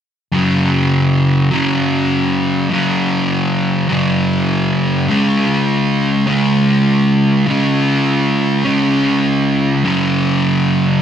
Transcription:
distorted electric guitar
0.32 F#2 C#3 F#3
1.51 F#2 C#3 F#3
2.70 F#2 C#3 F#3
3.89 F#2 C#3 F#3
5.08 C#3 G#3 C#4
6.27 C#3 G#3 C#4
7.46 C#3 G#3 C#4
8.65 C#3 G#3 C#4
9.84 F#2 C#3 F#3

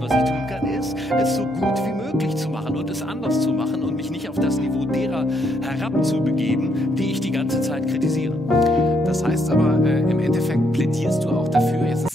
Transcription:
grand piano
Already playing: A#2 D#3 F#3 D#5 F#5 G#5
0.10 C2 D#5 G5
0.62 G2
1.10 C3 C5 F5
1.61 G3 D#5 G5
2.14 D#3
2.69 G2
3.25 C3 D#4
3.83 G2
4.36 C2 G3 D4
4.63 C3
4.89 G3 C4
5.16 C3
5.43 G2
5.69 C3
5.93 D#3 G3 D#4
6.21 C3
6.49 G2
6.74 C3
6.99 G3
7.28 C3
7.49 G2 C4
7.79 C3
8.03 D#3
8.28 C3
8.48 A#3 F4
8.53 D#2
8.78 D#3
9.04 F#3
9.27 D#3
9.50 A#2 F#3 D#4
9.79 D#3
10.04 F#3
10.29 D#3
10.54 A#2
10.78 D#3
11.04 F#3 D#5
11.31 D#3 D#5
11.55 A#2 F#5
11.81 D#3
12.05 F#3 A#5

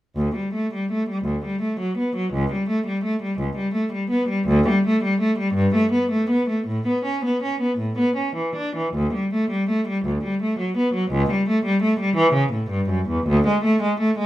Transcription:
cello
0.16 D2
0.35 G3
0.53 A3
0.74 G3
0.91 A3
1.09 G3
1.25 D2
1.45 G3
1.61 A3
1.80 F#3
1.98 B3
2.16 F#3
2.33 C#2
2.52 G3
2.69 A3
2.87 G3
3.04 A3
3.22 G3
3.39 C#2
3.56 G3
3.74 A3
3.92 G3
4.10 B3
4.28 G3
4.48 D2
4.68 G3
4.87 A3
5.04 G3
5.20 A3
5.38 G3
5.54 G2
5.75 A3
5.92 B3
6.11 A3
6.30 B3
6.49 A3
6.67 A2
6.87 B3
7.05 C#4
7.25 B3
7.43 C#4
7.61 B3
7.78 A2
7.98 B3
8.16 C#4
8.36 E3
8.56 D4
8.76 E3
8.94 D2
9.14 G3
9.34 A3
9.50 G3
9.69 A3
9.88 G3
10.05 D2
10.24 G3
10.42 A3
10.59 F#3
10.77 B3
10.94 F#3
11.11 C#2
11.31 G3
11.49 A3
11.65 G3
11.82 A3
12.00 G3
12.16 E3
12.33 C#3
12.53 A2
12.70 G2
12.90 F#2
13.09 E2
13.27 D2
13.47 G#3
13.64 A3
13.82 G#3
14.00 A3
14.18 G#3

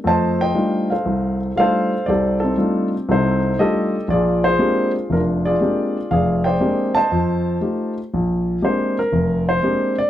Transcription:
grand piano
0.04 F2 A3 C5 D#5 A5
0.41 C5 D#5 G5
0.54 G3 A3 D4 D#4 F4
0.90 A4 C5 F5
1.05 C2
1.56 G3 A3 D4 D#4 F4 A4 F5
1.60 C5
2.06 C2 G4 A4 D5
2.40 C4 D#4 A4
2.57 G3 A3 D4 D#4 F4
3.09 C2 C3 D#4 A4 C5
3.59 G3 A3 D4 D#4 F4 G4 A4 D#5
4.08 A#1 F4 G#4 D5
4.44 F4 G#4 C5
4.59 G#3 A#3 C4 D4 G4
5.10 F1 D4 F4 A#4
5.45 F4 G#4 D5
5.61 G#3 A#3 C4 D4 G4
6.11 F1 G#4 D5 F5
6.44 C5 D5 G5
6.60 G#3 A#3 C4 D4 G4
6.95 C5 D#5 A5
7.11 F2
7.61 A3 D#4 F4 G4
8.14 A#1
8.62 G#3 A#3 C4 D4 G4 C5
8.99 A#4
9.12 F1
9.49 C5
9.62 G#3 A#3 C4 D4 G4
9.98 D5

